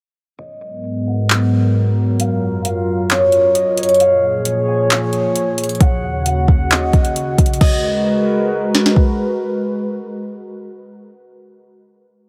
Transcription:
0.39 G#2 F#3 B3 A#4 D#5
1.07 F#5
1.30 clap
2.20 F#2 F4 F5, closed hi-hat
2.64 F5, closed hi-hat
3.10 C#5, clap, closed hi-hat
3.32 closed hi-hat
3.54 D#5, closed hi-hat
3.77 C#5, closed hi-hat
3.83 closed hi-hat
3.89 closed hi-hat
3.94 closed hi-hat
4.00 A#2 F3 G#4 C#5 F5, closed hi-hat
4.45 closed hi-hat
4.68 G#5
4.90 clap, closed hi-hat
5.13 closed hi-hat
5.36 closed hi-hat
5.58 closed hi-hat
5.64 closed hi-hat
5.69 closed hi-hat
5.75 closed hi-hat
5.80 D#2 C#3 F#4 F#5, kick, closed hi-hat
6.26 F#5, closed hi-hat
6.48 kick
6.71 D#5, clap, closed hi-hat
6.93 kick, closed hi-hat
7.05 closed hi-hat
7.16 closed hi-hat
7.38 kick, closed hi-hat
7.46 closed hi-hat
7.54 closed hi-hat
7.61 G#3 F#4 A#4 B4 D#5, kick, crash
8.75 snare
8.86 snare
8.96 kick

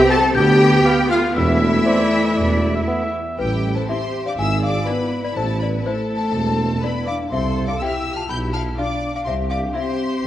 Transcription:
Already playing: C4 G4 G5
0.09 C4 A4 A5 A6
0.34 D2 B3 G4 G5 G6
0.85 B3 F5
1.08 A3 F4 F5 F6
1.35 E1 E2 E3 A3 E4 E5 E6
1.86 C4 D5
2.25 E5
2.37 E1 E2 D5
2.75 E5
2.87 B3 E5
3.38 A1 G3 E4 G4 B4 G5
3.76 A3 A4 C5 A5
3.88 C4 E4 G4 C5 E5 C6
4.25 D4 D5 F5 D6
4.37 G#1 E4 G#4 E5 G#5 E6
4.61 D4 D5 F5 D6
4.87 B3 D4 E4 B4 D5 B5
5.23 B3 B4 D5 B5
5.35 A1 A3 A4 C5 A5
5.59 B3 B4 D5 B5
5.85 A3 C4 E4 A4 C5 A5
6.33 E1 C4
6.82 B3 C4 E4 B4 D5 B5
7.06 D4 D5 F5 D6
7.30 C2 C4 A4 C5 E5 C6
7.68 D4 D5 F5 D6
7.79 C4 E4 G4 E5 G5 E6
7.86 F6
7.93 E6
8.16 F4 F5 A5 F6
8.28 B1 E4 G4 G5 B5 G6
8.53 F4 F5 A5 F6
8.77 D4 F4 D5 F5 D6
9.15 D4 D5 F5 D6
9.25 C2 C4 G4 C5 E5 C6
9.50 D4 D5 F5 D6
9.74 C4 E4 C5 E5 C6
10.23 G1

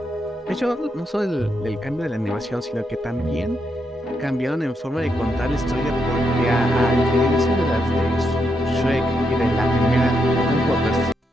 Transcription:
Already playing: D#2 G#4 B4 D#5
0.49 B3 D#4 G#4
1.38 G#1 G#2 G#4 B4 D#5
2.28 B3 D#4 G#4
3.18 D#2
4.08 B3 D#4 G#4
4.97 E1 E2 B3 E4 G4 B4 E5, sub drop
8.56 E1 E2 B3 E4 G4 B4 E5

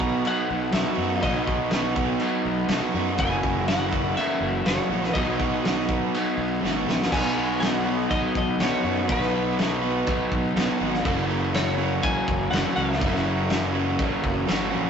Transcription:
Already playing: B1 B2 F#3 B3 F#4 A#5
0.00 B3 D#4, kick
0.23 B2 F#3 B3 F#5, crash
0.47 B1 F#3 B3
0.72 B1 B2 F#3 B3 D#4 F#4 E5, snare, crash
0.76 B3
0.94 F#2 B3 D#4 F#4
1.21 B1 B2 F#3 B3 D#4 F#4 D#5, kick, crash
1.47 D#4 F#4, kick
1.51 B3
1.71 B2 F#3 B3 D#4 F#4, snare, crash
1.75 B3
1.95 B3 D#4 F#4, kick
2.20 B2 F#3 B3, crash
2.45 B1 F#3 B3
2.69 B1 B2 F#3 B3 D#4, snare, crash
2.74 F#4
2.94 F#2 B3 D#4 F#4
3.18 F#1 F#2 C#3 E3 A#3 G#5, kick, crash
3.22 F#3 E4 F#4
3.43 E3 A#3 E4 F#4, kick
3.67 F#2 C#3 E3 A#3 E4 F#4 F#5, snare, crash
3.71 F#3
3.91 E3 A#3 E4 F#4, kick
4.16 F#2 C#3 F#3 E5, crash
4.40 F#1 F#3
4.45 C#3
4.65 F#1 F#2 C#3 E3 F#3 A#3 E4 F#4 C#5, snare, crash
4.89 A#1 A#3 E4 F#4
4.93 E3
5.03 snare
5.13 B1 B2 F#3 B3 D#5, kick, crash
5.17 D#4 F#4
5.40 B3 D#4 F#4, kick
5.63 B2 F#3 B3, snare, crash
5.67 D#4 F#4
5.89 B3 D#4 F#4, kick
6.13 B2 F#3 B3, crash
6.37 B1 F#3 B3
6.61 G#1 B2 F#3 B3 D#4, snare
6.65 B3 F#4
6.86 A#1 B3 D#4 F#4, snare
7.02 snare
7.11 B1 B2 F#3 B3 D#4 G#5, kick, crash
7.15 B3 F#4
7.37 B3 D#4 F#4
7.60 B2 F#3 B3 D#4 F#4 F#5, snare, crash
7.65 B3
7.85 D#4 F#4
7.89 B3
8.10 B2 F#3 B3 D#5, kick, crash
8.35 B1 F#3 B3 D#5, kick
8.59 B1 B2 F#3 B3 D#4 F#4 C#5, snare, crash
8.84 F#2 D#4 F#4
8.88 B3
9.09 B1 B2 F#3 B3 D#4 F#4 B4, kick, crash
9.22 snare
9.33 B3 D#4 F#4
9.57 B2 F#3 B3, snare, crash
9.61 D#4 F#4
9.82 B3 D#4 F#4
10.06 B2 F#3 B3, kick, crash
10.32 B1 F#3 B3, kick
10.56 B1 B2 F#3 B3 D#4 F#4, snare, crash
10.80 G#1 B3 D#4 F#4
10.94 snare
11.03 F#1 F#2 C#3 E3 A#3 C#4 F#4, kick, crash
11.08 F#3
11.29 E3 A#3 C#4 F#4
11.53 F#2 C#3 E3 A#3 C#4 F#4 C#5, snare, crash
11.57 F#3
11.77 E3 A#3 C#4 F#4
12.03 F#2 C#3 F#3 G#5, kick, crash
12.28 F#1 C#3 F#3, kick
12.50 F#1 F#2 C#3 E3 A#3 C#4 F#4 F#5, snare, crash
12.55 F#3
12.75 C#2 E3 A#3 C#4 F#4 E5
12.92 snare
12.98 F#1 F#2 C#3 E3 A#3 C#4 F#4, kick, crash
13.03 F#3
13.15 snare
13.24 E3 A#3 C#4 F#4
13.48 F#2 C#3 E3 F#3 A#3 C#4, snare, crash
13.52 F#4
13.72 E3 A#3 C#4 F#4
13.98 F#2 C#3 F#3, kick, crash
14.22 F#1 C#3 F#3, kick
14.46 G#1 F#2 C#3 E3 F#3 A#3 C#4 F#4, snare, crash
14.70 A#3 C#4 F#4
14.74 A#1 E3

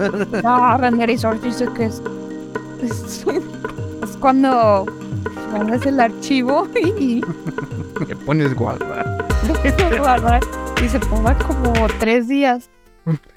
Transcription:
Already playing: C3 A#3 C4 D#4 G4 A#4 D5
0.09 G3, cross-stick
0.20 cabasa
0.33 D#4, cabasa
0.58 D#4, cross-stick
0.69 mid tom
0.83 A#4
0.93 cross-stick, cabasa
1.07 G3
1.18 mid tom, cabasa
1.32 D#4, cross-stick, cabasa
1.42 C4 D#4 G4 A#4
1.57 C4
1.67 cross-stick, cabasa
1.81 A#4, mid tom
1.92 cabasa
2.05 G3, cross-stick
2.17 cabasa
2.30 D#4
2.55 D#4, cross-stick, cabasa
2.66 cabasa
2.79 A#4, cabasa
2.91 cross-stick, mid tom, cabasa
3.04 G3, cabasa
3.15 cabasa
3.29 D#4, cross-stick, cabasa
3.40 cabasa
3.54 C4
3.64 cross-stick, cabasa
3.78 A#4, mid tom, cabasa
3.89 cabasa
4.02 G3, cross-stick, cabasa
4.14 cabasa
4.27 D#4, cabasa
4.38 cabasa
4.52 D#4, cross-stick, cabasa
4.63 mid tom, cabasa
4.77 A#4, cabasa
4.87 cross-stick, cabasa
5.01 G3
5.12 mid tom, cabasa
5.25 D#4, cross-stick, cabasa
5.36 C4 D#4 G4 A#4, cabasa
5.51 C4, cabasa
5.61 cross-stick, cabasa
5.75 A#4, mid tom, cabasa
5.86 cabasa
5.99 G3, cross-stick, cabasa
6.11 cabasa
6.24 D#4, cabasa
6.35 cabasa
6.48 D#4, cross-stick, cabasa
6.60 cabasa
6.73 A#4, cabasa
6.84 cross-stick, mid tom, cabasa
6.97 G3, cabasa
7.09 cabasa
7.22 D#4, cross-stick, cabasa
7.34 cabasa
7.47 C4, cabasa
7.58 cross-stick, cabasa
7.71 A#4, mid tom, cabasa
7.83 cabasa
7.96 G3, cross-stick, cabasa
8.07 cabasa
8.21 D#4, cabasa
8.32 cabasa
8.45 D#4, cross-stick, cabasa
8.56 mid tom, cabasa
8.70 C4, cabasa
8.80 G4 F5, cross-stick, cabasa
8.95 G4, cabasa
9.05 G3, mid tom, cabasa
9.19 D#4, cross-stick, cabasa
9.30 C2 C4 D#4 G4 A#4 D#5, kick, cross-stick, crash, cabasa
9.44 C4, cabasa
9.55 D#5, cross-stick, cabasa
9.68 A#4, mid tom, cabasa
9.79 kick, clap, cabasa
9.93 G3, cross-stick, cabasa
10.03 C4 D#4 G4 A#4 C5, cabasa
10.17 D#4, cross-stick, mid tom, cabasa
10.22 D#5
10.28 C5, kick, cabasa
10.42 D#4, cross-stick, cabasa
10.53 C4 D#4 G4 C5, cabasa
10.66 A#4, cabasa
10.77 C2 D#5, kick, cross-stick, clap, cabasa
10.91 G3, cabasa
11.02 G1 C5, cross-stick, cabasa
11.16 D#4, cabasa
11.26 C2 C4 D#4 G4 A#4, kick, cabasa
11.40 C4, cross-stick, cabasa
11.51 cabasa
11.65 A#4, cross-stick, mid tom, cabasa
11.76 kick, clap, cabasa
11.89 G3, cross-stick, clap, cabasa

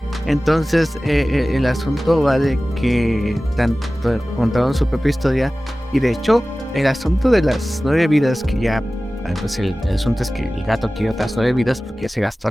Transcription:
Already playing: A#1 G#3 A#3 G#4 A#4 D5 G5 C6
0.13 clap, closed hi-hat
1.05 C2 D#3 D#4 C5 D5, kick, closed hi-hat
1.51 G3 G4
1.74 G#3 G#4
1.97 A#3 A#4, clap, closed hi-hat
2.44 C2 D#3 G3 A#3 D4 G4, kick, closed hi-hat
2.90 closed hi-hat
3.37 C2, kick, closed hi-hat
3.52 closed hi-hat
3.67 closed hi-hat
3.82 clap, closed hi-hat
4.28 G#3 G#4
4.51 A#3 A#4
4.74 A#1 C4 A#4 C5 G#5 C6, kick, closed hi-hat
5.67 clap, closed hi-hat
6.13 G#3 C4 D4 D5, closed hi-hat
6.37 closed hi-hat
6.59 C4 C5, closed hi-hat
7.06 A#1, kick, closed hi-hat
7.28 A#3 A#4
7.51 D2 G#3 G#4, clap, closed hi-hat
7.97 G#3 G#4 F5 G5 G#5
8.20 A#3 A#4
8.43 F1 G3 G#3 C4 D#4 C5, kick, closed hi-hat
9.37 clap, closed hi-hat
9.82 G#1 D4 D5, kick, closed hi-hat
10.06 closed hi-hat
10.28 C4 C5, closed hi-hat
10.75 closed hi-hat
10.97 A#3 A#4
11.20 G#3 G#4, clap, closed hi-hat
11.68 C2

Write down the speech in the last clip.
Entonces, eh, eh, el asunto va de que tanto contaron su propia historia. Y de hecho, el asunto de las nueve vidas, que ya, pues el, asunto es que el gato quiere otras nueve vidas porque ya se gastó